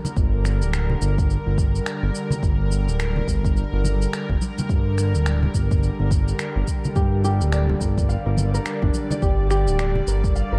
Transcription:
Already playing: synth drone D3 G3 A#4
0.05 muted conga, low conga, cabasa
0.17 analog synth bass G1, kick, cabasa
0.45 finger snap, muted conga, cabasa
0.62 analog synth bass D1, cabasa
0.73 finger snap, cabasa
0.90 low conga
1.01 analog synth bass G1, cabasa
1.18 kick, high conga, cabasa
1.30 cabasa
1.47 analog synth bass G1
1.58 kick, cabasa
1.75 cabasa
1.86 finger snap, cabasa
2.03 analog synth bass G1
2.15 cabasa
2.30 low conga, cabasa
2.43 analog synth bass G1, kick, cabasa
2.70 muted conga, cabasa
2.88 analog synth bass D1, cabasa
3.00 finger snap, cabasa
3.16 low conga
3.28 analog synth bass G1, kick, cabasa
3.45 kick, high conga, cabasa
3.57 cabasa
3.73 analog synth bass G1
3.84 high conga, low conga, cabasa
4.02 cabasa
4.13 finger snap, cabasa
4.29 analog synth bass G1, kick, muted conga
4.41 high conga, cabasa
4.58 muted conga, low conga, cabasa
4.69 analog synth bass G1, kick, cabasa
4.98 finger snap, muted conga, cabasa
5.15 analog synth bass D1, cabasa
5.26 finger snap, cabasa
5.43 low conga
5.54 analog synth bass G1, kick, cabasa
5.71 kick, high conga, cabasa
5.83 cabasa
5.99 analog synth bass G1, high conga
6.11 kick, cabasa
6.28 cabasa
6.39 finger snap, cabasa
6.56 analog synth bass G1
6.68 kick, cabasa
6.85 low conga, cabasa
6.96 analog synth bass G1, harp G4, synth drone D5, kick, cabasa
7.24 harp G4, muted conga, cabasa
7.41 analog synth bass D1, cabasa
7.52 harp D5, finger snap, cabasa
7.70 low conga
7.81 analog synth bass G1, harp A#4, kick, cabasa
7.98 kick, high conga, cabasa
8.09 harp F5, cabasa
8.26 analog synth bass G1, harp A#4
8.37 high conga, low conga, cabasa
8.54 harp A#4, cabasa
8.66 finger snap, cabasa
8.82 analog synth bass G1, harp D4, kick, muted conga
8.94 high conga, cabasa
9.11 harp D5, muted conga, low conga, cabasa
9.22 analog synth bass G1, harp G4, kick, cabasa
9.50 harp G4, finger snap, muted conga, cabasa
9.67 analog synth bass D1, cabasa
9.79 harp D5, finger snap, cabasa
9.95 low conga
10.07 analog synth bass G1, harp A#4, cabasa
10.23 kick, high conga, cabasa
10.35 harp F5, cabasa
10.52 analog synth bass G1, harp A#4

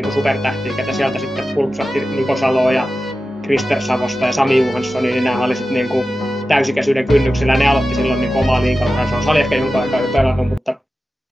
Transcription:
Already playing: string section G#2, clean electric guitar B3 D#4
0.03 grand piano G#1 G#2 G#3 D#4 C#5, clean electric guitar G#2 G#4, string section D#3 G#3 C#4, lead electric guitar B4
0.48 clean electric guitar D#4
0.70 lead electric guitar C#5
0.91 grand piano G#3 D#4 F#4, clean electric guitar C#4
1.37 clean electric guitar D#4, lead electric guitar D#5
1.80 string section F#3, grand piano G#3 D#4 C#5, clean electric guitar G#4, lead electric guitar B4
2.24 clean electric guitar D#4
2.68 grand piano G#3 D#4 C#5, clean electric guitar G#4
3.13 clean electric guitar D#4
3.56 grand piano G#1 G#2 G#3 F#4 B4, clean electric guitar G#2, string section B3, lead electric guitar B4
4.01 clean electric guitar D#4
4.24 lead electric guitar C#5
4.43 grand piano F#3 F#4 B4, clean electric guitar B3
4.48 lead electric guitar A4
4.89 clean electric guitar D#4
5.13 lead electric guitar B4
5.32 string section G#3, grand piano G#3 F#4 A4, clean electric guitar G#4
5.40 grand piano B4
5.77 clean electric guitar D#4
6.20 grand piano G#3 F#4 B4, clean electric guitar G#4
6.66 clean electric guitar D#4
7.09 fingered electric bass B1, grand piano B2 G#3 D#4 B4, clean electric guitar B2 G#4, string section D#3 G#3 B3, lead electric guitar B4
7.55 clean electric guitar D#4, lead electric guitar C#5
7.96 grand piano G#3 D#4 C#5, clean electric guitar G#4
8.41 fingered electric bass F#1, clean electric guitar D#4, lead electric guitar D#5
8.85 grand piano G#3 D#4 B4, string section C#4, clean electric guitar G#4, lead electric guitar B4
9.31 clean electric guitar D#4
9.73 grand piano G#3 D#4 B4, clean electric guitar B3
10.18 fingered electric bass F#1, clean electric guitar D#4

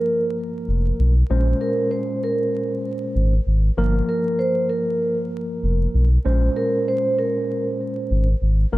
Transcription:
Already playing: tine electric piano G2 F3 A#3 A#4, vibraphone A#4
0.68 sub bass F1
0.99 sub bass B1
1.30 sub bass A#1, tine electric piano A#2 G#3 C#4 C5
1.61 vibraphone A#4
1.91 vibraphone C5
2.24 vibraphone A#4
3.16 sub bass G#1
3.47 sub bass G#1
3.77 sub bass G1, tine electric piano G2 F3 A#3 A#4
4.09 vibraphone A#4
4.39 vibraphone C5
4.69 vibraphone A#4
5.63 sub bass F1
5.94 sub bass B1
6.25 sub bass A#1, tine electric piano A#2 G#3 C#4 C5
6.56 vibraphone A#4
6.88 vibraphone C5
7.19 vibraphone A#4
8.11 sub bass G#1
8.42 sub bass G#1
8.72 sub bass G1, tine electric piano G2 F3 A#3 A#4

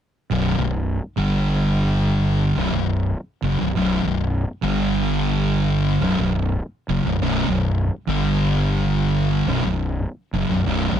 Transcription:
0.31 fingered electric bass B0, distorted electric guitar B1 F#2
0.57 fingered electric bass B0, distorted electric guitar B1 F#2
1.17 fingered electric bass G1, distorted electric guitar G2 D3 G3
2.57 fingered electric bass B0, distorted electric guitar B1 F#2
2.73 fingered electric bass B0, distorted electric guitar B1 F#2
3.43 fingered electric bass F#1, distorted electric guitar F#2 C#3
3.60 fingered electric bass B0, distorted electric guitar B1 F#2
3.77 fingered electric bass B0, distorted electric guitar B1 F#2
4.04 fingered electric bass B0, distorted electric guitar B1 F#2
4.63 fingered electric bass G1, distorted electric guitar G2 D3 G3
6.02 fingered electric bass B0, distorted electric guitar B1 F#2
6.18 fingered electric bass B0, distorted electric guitar B1 F#2
6.89 fingered electric bass F#1, distorted electric guitar F#2 C#3
7.04 fingered electric bass B0, distorted electric guitar B1 F#2
7.21 fingered electric bass B0, distorted electric guitar B1 F#2
7.47 fingered electric bass B0, distorted electric guitar B1 F#2
8.07 fingered electric bass G1, distorted electric guitar G2 D3 G3
9.47 fingered electric bass B0, distorted electric guitar B1 F#2
9.64 fingered electric bass B0, distorted electric guitar B1 F#2
10.33 fingered electric bass F#1, distorted electric guitar F#2 C#3
10.49 fingered electric bass B0, distorted electric guitar B1 F#2
10.65 fingered electric bass B0, distorted electric guitar B1 F#2
10.92 fingered electric bass B0, distorted electric guitar B1 F#2

